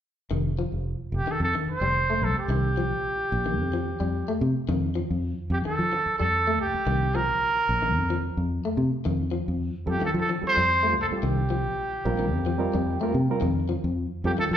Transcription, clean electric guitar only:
0.31 D#3
0.59 F3
1.27 D#3
1.55 D#3
1.82 G3
2.10 A3
2.50 D#3
2.77 F3
3.46 D#3
3.74 F3
4.00 G3
4.28 A3
4.69 D#3
4.95 F3
5.65 D#3
5.93 muted clean electric guitar stroke
6.20 G3
6.47 A3
6.87 D#3
7.15 F3
7.82 D#3
8.10 F3
8.65 A3
9.05 D#3
9.31 F3
10.02 D#3
10.29 F3
10.56 G3
10.83 A3
11.23 D#3
11.50 F3
12.19 D#3
12.46 F3
12.74 G3
13.01 A3
13.41 D#3
13.69 F3
14.38 D#3

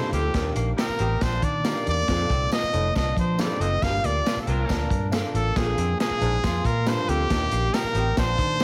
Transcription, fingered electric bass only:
0.12 D2
0.34 D#2
0.55 A#1
0.89 muted fingered electric bass stroke
1.00 A1
1.21 A#1
1.42 D#3
1.87 E2
2.08 F2
2.30 C2
2.63 muted fingered electric bass stroke
2.74 F1
2.96 C2
3.17 F3
3.60 F#1
3.82 G1
4.04 D2
4.36 muted fingered electric bass stroke
4.47 C2
4.70 D2
4.90 G2
5.34 A1
5.56 A#1
5.77 F2
6.10 muted fingered electric bass stroke
6.21 A#1
6.44 F2
6.64 A#2
7.08 D2
7.30 D#2
7.52 A#1
7.84 muted fingered electric bass stroke
7.94 A1
8.17 A#1
8.38 D#3

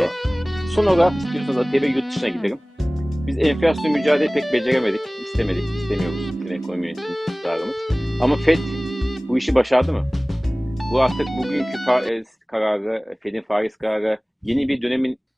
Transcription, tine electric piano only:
0.24 G3 G#3 B3 D4
0.89 D3 G3 G#3 B3
2.79 F#3 A3 C4 F4
3.44 F#3 A3 C4 F#4
5.34 G3 C4 C#4 E4
5.98 G3 C4 C#4 E4
7.89 G3 C4 C#4 E4
8.54 G3 C4 C#4 E4
9.49 G5
9.65 E5
9.79 C#5
10.43 G3 C4 C#4 E4
11.07 G3 C4 C#4 E4

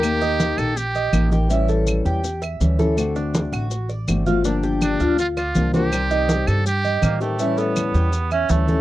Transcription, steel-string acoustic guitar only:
0.02 D#3 A#3 D#4 G4
0.76 muted steel-string acoustic guitar stroke
1.13 D#3 A#3 D#4 G4
1.32 A#3 D#4 G4
1.48 E3 G3 C#4 E4
2.24 muted steel-string acoustic guitar stroke
2.60 E3 G3 C#4 E4
2.78 G3 C#4 E4
2.96 D3 A3 C4 F#4
3.70 muted steel-string acoustic guitar stroke
4.07 D3 A3 C4 F#4
4.26 A3 C4 F#4
4.44 D3 F3 A#3 D4 G4
5.18 muted steel-string acoustic guitar stroke
5.55 F3 A#3 D4 G4
5.73 F3 A#3 D4 G4
5.91 C3 D#3 G3 C4 G4
6.65 muted steel-string acoustic guitar stroke
7.01 D#3 G3 C4 G4
7.20 D#3 G3 C4 G4
7.39 E3 G3 C#4 E4
8.12 muted steel-string acoustic guitar stroke
8.49 E3 G3 C#4 E4
8.67 G3 C#4 E4

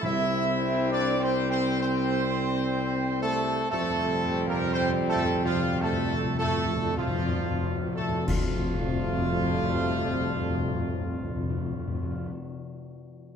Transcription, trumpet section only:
0.05 E5
0.92 D5
1.22 C5
1.51 C5
1.81 C5
3.23 A4
3.72 A4
4.49 A#4
4.74 C5
5.10 A4
5.45 F4
5.81 A4
6.38 A4
6.97 F4
7.96 A4
8.27 F4

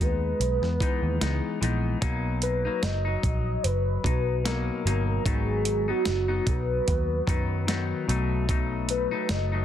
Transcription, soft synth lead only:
0.02 B4
2.43 B4
2.82 D#5
3.23 D#5
3.63 B4
4.45 A#4
5.26 G#4
5.89 F#4
6.48 B4
8.90 B4
9.30 D#5

